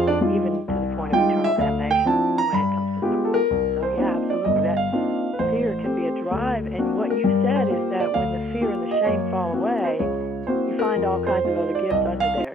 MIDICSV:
0, 0, Header, 1, 2, 480
1, 0, Start_track
1, 0, Key_signature, -3, "minor"
1, 0, Tempo, 460476
1, 1661, Time_signature, 4, 2, 24, 8
1, 2148, Tempo, 481541
1, 4548, Tempo, 461184
1, 9828, Tempo, 472441
1, 12778, End_track
2, 0, Start_track
2, 0, Title_t, "Grand piano"
2, 0, Program_c, 0, 0
2, 0, Note_on_c, 0, 41, 74
2, 78, Note_on_c, 0, 74, 95
2, 81, Note_on_c, 0, 62, 78
2, 161, Note_off_c, 0, 41, 0
2, 169, Note_off_c, 0, 74, 0
2, 171, Note_off_c, 0, 62, 0
2, 219, Note_on_c, 0, 55, 62
2, 219, Note_on_c, 0, 56, 52
2, 225, Note_on_c, 0, 63, 50
2, 229, Note_on_c, 0, 65, 64
2, 560, Note_off_c, 0, 55, 0
2, 560, Note_off_c, 0, 56, 0
2, 563, Note_off_c, 0, 63, 0
2, 565, Note_off_c, 0, 65, 0
2, 710, Note_on_c, 0, 36, 69
2, 1122, Note_off_c, 0, 36, 0
2, 1171, Note_on_c, 0, 55, 65
2, 1175, Note_on_c, 0, 56, 56
2, 1177, Note_on_c, 0, 63, 57
2, 1181, Note_on_c, 0, 79, 95
2, 1183, Note_on_c, 0, 65, 72
2, 1493, Note_off_c, 0, 79, 0
2, 1504, Note_on_c, 0, 76, 100
2, 1513, Note_off_c, 0, 55, 0
2, 1516, Note_off_c, 0, 56, 0
2, 1517, Note_off_c, 0, 63, 0
2, 1520, Note_off_c, 0, 65, 0
2, 1611, Note_off_c, 0, 76, 0
2, 1627, Note_on_c, 0, 76, 59
2, 1647, Note_on_c, 0, 38, 71
2, 1665, Note_off_c, 0, 76, 0
2, 1676, Note_on_c, 0, 77, 79
2, 1986, Note_off_c, 0, 77, 0
2, 1987, Note_on_c, 0, 79, 99
2, 2077, Note_off_c, 0, 38, 0
2, 2141, Note_on_c, 0, 53, 57
2, 2141, Note_on_c, 0, 60, 57
2, 2142, Note_off_c, 0, 79, 0
2, 2147, Note_on_c, 0, 62, 50
2, 2150, Note_on_c, 0, 64, 63
2, 2159, Note_on_c, 0, 81, 86
2, 2461, Note_off_c, 0, 81, 0
2, 2468, Note_on_c, 0, 82, 104
2, 2477, Note_off_c, 0, 53, 0
2, 2477, Note_off_c, 0, 60, 0
2, 2480, Note_off_c, 0, 62, 0
2, 2481, Note_off_c, 0, 64, 0
2, 2613, Note_on_c, 0, 43, 77
2, 2617, Note_off_c, 0, 82, 0
2, 2630, Note_on_c, 0, 83, 88
2, 3041, Note_off_c, 0, 43, 0
2, 3081, Note_off_c, 0, 83, 0
2, 3104, Note_on_c, 0, 59, 57
2, 3105, Note_on_c, 0, 56, 65
2, 3106, Note_on_c, 0, 65, 59
2, 3107, Note_on_c, 0, 67, 66
2, 3331, Note_on_c, 0, 69, 68
2, 3422, Note_on_c, 0, 70, 99
2, 3436, Note_off_c, 0, 69, 0
2, 3457, Note_off_c, 0, 56, 0
2, 3457, Note_off_c, 0, 59, 0
2, 3458, Note_off_c, 0, 65, 0
2, 3458, Note_off_c, 0, 67, 0
2, 3588, Note_on_c, 0, 36, 57
2, 3879, Note_off_c, 0, 70, 0
2, 3907, Note_on_c, 0, 72, 72
2, 4010, Note_off_c, 0, 36, 0
2, 4052, Note_on_c, 0, 58, 45
2, 4059, Note_on_c, 0, 60, 40
2, 4059, Note_on_c, 0, 62, 41
2, 4061, Note_on_c, 0, 63, 39
2, 4062, Note_on_c, 0, 65, 46
2, 4354, Note_off_c, 0, 72, 0
2, 4380, Note_on_c, 0, 74, 73
2, 4397, Note_off_c, 0, 58, 0
2, 4401, Note_off_c, 0, 60, 0
2, 4401, Note_off_c, 0, 62, 0
2, 4402, Note_off_c, 0, 63, 0
2, 4402, Note_off_c, 0, 65, 0
2, 4525, Note_on_c, 0, 75, 76
2, 4536, Note_on_c, 0, 43, 60
2, 4542, Note_on_c, 0, 31, 55
2, 4545, Note_off_c, 0, 74, 0
2, 4839, Note_off_c, 0, 75, 0
2, 4859, Note_on_c, 0, 77, 87
2, 4963, Note_off_c, 0, 43, 0
2, 4966, Note_off_c, 0, 31, 0
2, 5020, Note_on_c, 0, 60, 45
2, 5023, Note_on_c, 0, 58, 46
2, 5026, Note_on_c, 0, 62, 44
2, 5027, Note_on_c, 0, 63, 46
2, 5033, Note_on_c, 0, 65, 53
2, 5370, Note_off_c, 0, 60, 0
2, 5371, Note_off_c, 0, 58, 0
2, 5372, Note_off_c, 0, 62, 0
2, 5373, Note_off_c, 0, 63, 0
2, 5376, Note_off_c, 0, 65, 0
2, 5447, Note_on_c, 0, 71, 57
2, 5482, Note_off_c, 0, 77, 0
2, 5506, Note_off_c, 0, 71, 0
2, 5507, Note_on_c, 0, 72, 79
2, 5511, Note_on_c, 0, 33, 57
2, 5933, Note_off_c, 0, 33, 0
2, 5980, Note_on_c, 0, 57, 45
2, 5987, Note_on_c, 0, 67, 50
2, 5990, Note_on_c, 0, 60, 44
2, 6327, Note_off_c, 0, 57, 0
2, 6331, Note_off_c, 0, 67, 0
2, 6332, Note_off_c, 0, 60, 0
2, 6430, Note_off_c, 0, 72, 0
2, 6467, Note_on_c, 0, 38, 65
2, 6890, Note_off_c, 0, 38, 0
2, 6955, Note_on_c, 0, 58, 53
2, 6959, Note_on_c, 0, 62, 49
2, 6960, Note_on_c, 0, 60, 42
2, 6964, Note_on_c, 0, 66, 58
2, 7290, Note_on_c, 0, 70, 77
2, 7299, Note_off_c, 0, 58, 0
2, 7301, Note_off_c, 0, 60, 0
2, 7301, Note_off_c, 0, 62, 0
2, 7303, Note_off_c, 0, 66, 0
2, 7430, Note_on_c, 0, 43, 61
2, 7434, Note_on_c, 0, 55, 63
2, 7733, Note_off_c, 0, 70, 0
2, 7764, Note_on_c, 0, 72, 75
2, 7850, Note_off_c, 0, 43, 0
2, 7852, Note_off_c, 0, 55, 0
2, 7909, Note_on_c, 0, 58, 50
2, 7918, Note_on_c, 0, 65, 43
2, 7923, Note_on_c, 0, 67, 51
2, 8226, Note_on_c, 0, 74, 80
2, 8247, Note_off_c, 0, 58, 0
2, 8250, Note_off_c, 0, 72, 0
2, 8252, Note_off_c, 0, 65, 0
2, 8254, Note_off_c, 0, 67, 0
2, 8370, Note_on_c, 0, 77, 90
2, 8374, Note_off_c, 0, 74, 0
2, 8384, Note_on_c, 0, 38, 57
2, 8800, Note_off_c, 0, 38, 0
2, 8857, Note_on_c, 0, 58, 50
2, 8863, Note_on_c, 0, 65, 43
2, 8867, Note_on_c, 0, 67, 56
2, 9173, Note_on_c, 0, 75, 87
2, 9199, Note_off_c, 0, 58, 0
2, 9201, Note_off_c, 0, 77, 0
2, 9202, Note_off_c, 0, 65, 0
2, 9204, Note_off_c, 0, 67, 0
2, 9312, Note_on_c, 0, 73, 76
2, 9326, Note_off_c, 0, 75, 0
2, 9326, Note_on_c, 0, 58, 53
2, 9329, Note_on_c, 0, 42, 61
2, 9755, Note_off_c, 0, 58, 0
2, 9757, Note_off_c, 0, 42, 0
2, 9777, Note_off_c, 0, 73, 0
2, 9815, Note_on_c, 0, 58, 45
2, 9815, Note_on_c, 0, 60, 44
2, 9821, Note_on_c, 0, 64, 42
2, 9822, Note_on_c, 0, 66, 53
2, 10128, Note_on_c, 0, 72, 67
2, 10157, Note_off_c, 0, 58, 0
2, 10157, Note_off_c, 0, 60, 0
2, 10160, Note_off_c, 0, 64, 0
2, 10161, Note_off_c, 0, 66, 0
2, 10179, Note_off_c, 0, 72, 0
2, 10286, Note_on_c, 0, 73, 68
2, 10291, Note_on_c, 0, 49, 56
2, 10292, Note_on_c, 0, 37, 56
2, 10718, Note_off_c, 0, 49, 0
2, 10719, Note_off_c, 0, 37, 0
2, 10745, Note_off_c, 0, 73, 0
2, 10770, Note_on_c, 0, 72, 70
2, 10780, Note_on_c, 0, 58, 46
2, 10781, Note_on_c, 0, 60, 44
2, 10784, Note_on_c, 0, 64, 43
2, 10790, Note_on_c, 0, 66, 48
2, 11096, Note_on_c, 0, 70, 89
2, 11118, Note_off_c, 0, 72, 0
2, 11129, Note_off_c, 0, 58, 0
2, 11129, Note_off_c, 0, 60, 0
2, 11131, Note_off_c, 0, 64, 0
2, 11134, Note_off_c, 0, 66, 0
2, 11269, Note_on_c, 0, 41, 55
2, 11558, Note_off_c, 0, 70, 0
2, 11580, Note_on_c, 0, 72, 83
2, 11695, Note_off_c, 0, 41, 0
2, 11759, Note_on_c, 0, 56, 46
2, 11764, Note_on_c, 0, 63, 40
2, 11766, Note_on_c, 0, 65, 50
2, 12072, Note_on_c, 0, 74, 74
2, 12088, Note_off_c, 0, 72, 0
2, 12099, Note_off_c, 0, 56, 0
2, 12101, Note_off_c, 0, 63, 0
2, 12102, Note_off_c, 0, 65, 0
2, 12227, Note_on_c, 0, 75, 89
2, 12235, Note_on_c, 0, 36, 60
2, 12237, Note_off_c, 0, 74, 0
2, 12300, Note_off_c, 0, 75, 0
2, 12533, Note_on_c, 0, 77, 110
2, 12646, Note_off_c, 0, 36, 0
2, 12702, Note_on_c, 0, 56, 49
2, 12704, Note_on_c, 0, 63, 45
2, 12710, Note_on_c, 0, 65, 56
2, 12778, Note_off_c, 0, 56, 0
2, 12778, Note_off_c, 0, 63, 0
2, 12778, Note_off_c, 0, 65, 0
2, 12778, Note_off_c, 0, 77, 0
2, 12778, End_track
0, 0, End_of_file